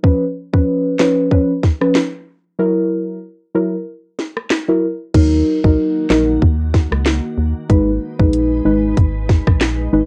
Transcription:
0.03 0.24 F3 medium
0.03 0.25 C#4 medium
0.03 0.25 B4 loud
0.03 kick loud
0.53 0.96 F3 medium
0.53 0.96 C#4 medium
0.53 0.96 B4 medium
0.53 kick medium
0.99 1.29 F3 medium
0.99 1.29 C#4 medium
0.99 1.29 B4 medium
0.99 snare loud
0.99 clap medium
1.31 1.52 F3 medium
1.31 1.52 C#4 medium
1.31 1.53 B4 loud
1.31 kick medium
1.63 kick medium
1.63 snare medium
1.81 1.99 F3 medium
1.81 1.99 C#4 medium
1.81 1.99 B4 medium
1.81 cross-stick medium
1.95 snare loud
1.95 clap medium
2.59 3.18 F#3 medium
2.59 3.18 E4 medium
2.59 3.19 A#4 loud
3.55 3.76 F#3 medium
3.55 3.76 E4 medium
3.55 3.76 A#4 medium
4.19 snare medium
4.37 cross-stick medium
4.50 snare loud
4.50 clap medium
4.68 4.86 F#3 medium
4.68 4.86 E4 medium
4.68 4.87 A#4 medium
5.14 5.43 D#2 loud
5.14 7.67 D#3 medium
5.14 5.60 F#3 medium
5.14 7.67 A#3 medium
5.14 5.60 D#4 medium
5.14 7.67 F#4 medium
5.14 5.60 A#4 loud
5.14 kick loud
5.14 crash medium
5.64 5.77 B1 medium
5.64 6.07 F#3 medium
5.64 6.07 D#4 medium
5.64 6.07 A#4 medium
5.64 kick medium
6.10 6.39 A#1 medium
6.10 6.40 F#3 medium
6.10 6.40 D#4 medium
6.10 6.40 A#4 medium
6.10 snare loud
6.10 clap medium
6.42 6.87 D#2 loud
6.42 kick medium
6.74 kick medium
6.74 snare medium
6.92 7.20 C#2 medium
6.92 cross-stick loud
7.06 snare loud
7.06 clap medium
7.38 7.54 D#2 medium
7.69 7.98 G#1 loud
7.69 7.90 G#3 medium
7.69 10.06 G#3 medium
7.69 7.91 D#4 medium
7.69 10.06 D#4 medium
7.69 10.06 B4 medium
7.69 7.91 B4 loud
7.69 kick loud
7.69 closed hi-hat medium
8.19 8.61 A#1 medium
8.19 8.62 G#3 medium
8.19 8.62 D#4 medium
8.19 8.62 B4 medium
8.19 kick medium
8.33 closed hi-hat medium
8.65 8.94 G#1 loud
8.65 8.95 G#3 medium
8.65 8.95 D#4 medium
8.65 8.95 B4 medium
8.97 9.42 G#1 loud
8.97 kick medium
8.97 closed hi-hat medium
9.29 kick medium
9.29 snare medium
9.47 9.88 A#1 medium
9.47 kick medium
9.47 cross-stick medium
9.61 snare loud
9.61 clap medium
9.61 closed hi-hat medium
9.93 10.06 G#1 loud
9.93 10.06 G#3 medium
9.93 10.06 D#4 medium
9.93 10.06 B4 medium

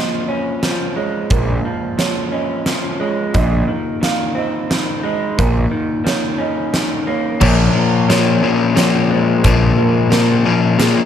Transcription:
0.00 0.97 A#2 medium
0.00 0.62 F3 medium
0.00 0.96 A#3 medium
0.00 0.28 C#4 soft
0.00 0.28 D#5 medium
0.28 1.98 C#4 medium
0.28 0.95 C#5 medium
0.63 1.65 F3 medium
0.63 snare medium
0.63 closed hi-hat medium
0.96 2.66 G#3 medium
0.96 1.31 C#5 medium
1.30 1.57 A#1 medium
1.30 3.01 A#2 medium
1.30 1.99 A#4 medium
1.30 kick loud
1.30 closed hi-hat medium
1.65 1.97 F3 medium
1.98 2.65 F3 medium
1.98 2.32 C#5 medium
1.98 snare medium
1.98 closed hi-hat medium
2.32 3.34 C#4 medium
2.32 3.00 D#5 medium
2.66 3.34 F3 medium
2.66 snare medium
2.66 closed hi-hat medium
3.00 3.34 G#3 medium
3.00 3.34 C#5 medium
3.33 3.61 A#1 loud
3.33 5.03 A#2 medium
3.33 4.02 D#5 medium
3.33 kick medium
3.33 closed hi-hat medium
3.68 4.00 D#3 medium
4.01 4.69 D#3 medium
4.01 4.36 F5 medium
4.01 snare medium
4.01 closed hi-hat medium
4.35 5.37 C4 medium
4.35 5.03 D#5 medium
4.70 5.38 D#3 medium
4.70 snare medium
4.70 closed hi-hat medium
5.03 5.37 G#3 medium
5.03 5.38 D#5 medium
5.38 5.65 A#1 loud
5.38 7.07 A#2 medium
5.38 6.05 A#4 medium
5.38 kick loud
5.38 closed hi-hat medium
5.71 6.03 D#3 medium
6.04 6.72 D#3 medium
6.04 6.39 C#5 medium
6.04 snare medium
6.04 closed hi-hat medium
6.38 7.40 C#4 medium
6.38 7.07 D#5 medium
6.73 7.41 D#3 medium
6.73 snare medium
6.73 closed hi-hat medium
7.07 7.41 A#3 medium
7.07 7.39 C#5 medium
7.40 7.68 A#1 medium
7.40 9.10 A#2 medium
7.40 8.09 A#2 medium
7.40 8.10 F3 medium
7.40 8.10 A#3 loud
7.40 8.07 C#5 medium
7.40 kick loud
7.40 crash loud
7.75 8.08 F3 medium
8.09 8.42 A#2 medium
8.09 8.76 F3 medium
8.09 8.43 F3 medium
8.09 8.43 A#3 medium
8.09 8.42 C#5 medium
8.09 snare medium
8.09 closed hi-hat medium
8.42 8.74 A#2 medium
8.42 8.76 F3 medium
8.42 8.75 A#3 medium
8.42 10.12 C#4 medium
8.42 8.76 A#4 medium
8.75 9.43 A#2 medium
8.75 9.44 F3 medium
8.75 9.78 F3 medium
8.75 9.44 A#3 medium
8.75 9.09 C#5 medium
8.75 snare medium
8.75 closed hi-hat medium
9.10 10.79 G#3 medium
9.10 9.78 C5 medium
9.44 9.71 A#1 loud
9.44 10.09 A#2 medium
9.44 11.06 A#2 medium
9.44 10.11 F3 medium
9.44 10.11 A#3 medium
9.44 kick loud
9.44 closed hi-hat medium
9.77 10.11 F3 medium
9.77 10.09 A#4 medium
10.10 10.44 A#2 medium
10.10 10.45 F3 medium
10.10 10.78 F3 medium
10.10 10.45 A#3 medium
10.10 10.79 A#4 medium
10.10 snare medium
10.10 closed hi-hat medium
10.45 10.77 A#2 medium
10.45 10.78 F3 medium
10.45 10.78 A#3 loud
10.45 11.06 C#4 medium
10.78 11.06 A#2 medium
10.78 11.06 F3 medium
10.78 11.06 A#3 loud
10.78 11.06 G#4 medium
10.78 snare medium
10.78 closed hi-hat medium

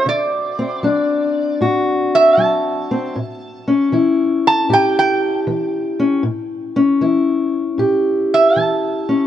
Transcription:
0.00 1.60 F#4 medium
0.06 0.78 D3 medium
0.06 1.58 D5 medium
0.59 2.90 C4 medium
0.83 1.55 F#3 medium
0.83 3.12 D4 medium
1.61 2.33 A2 medium
1.61 3.16 F#4 medium
2.15 2.41 E5 loud
2.38 3.10 F#3 medium
2.38 3.90 A5 medium
2.91 3.13 C4 medium
3.16 3.88 A2 medium
3.68 5.98 C#4 medium
3.92 4.65 E3 medium
3.92 7.01 E4 medium
4.47 4.71 A5 loud
4.69 5.42 A2 medium
4.69 6.21 G4 medium
4.74 4.97 G5 loud
4.99 5.39 G5 loud
5.47 6.19 E3 medium
5.99 6.22 C#4 medium
6.23 6.96 A2 medium
6.76 9.08 C#4 medium
7.01 7.74 E3 medium
7.01 9.26 E4 medium
7.78 8.51 A2 medium
7.78 9.26 G4 medium
8.34 8.58 E5 loud
8.56 9.26 E3 medium
8.56 9.26 A5 loud
9.09 9.26 C#4 medium

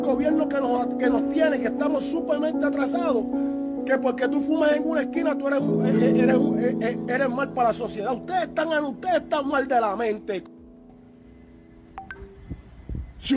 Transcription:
0.00 5.55 A1 soft
0.00 0.50 B3 soft
0.00 0.30 C#4 soft
0.00 5.62 D#4 soft
0.00 4.65 E4 soft
0.00 4.69 A4 medium
0.30 0.88 C#4 soft
0.66 1.25 B3 soft
1.03 1.62 C#4 soft
1.41 1.78 B3 soft
1.78 2.38 C#4 soft
2.16 2.77 B3 soft
2.53 3.17 C#4 soft
2.93 3.59 B3 soft
3.33 4.04 C#4 soft
3.77 4.50 B3 soft
4.23 4.98 C#4 soft
4.70 5.42 B3 soft
5.15 5.58 C#4 soft
5.59 9.34 A1 soft
5.68 9.43 E2 soft
5.77 9.52 E3 soft
5.84 9.59 F#3 soft
5.93 9.68 A3 soft
6.01 9.76 B3 soft

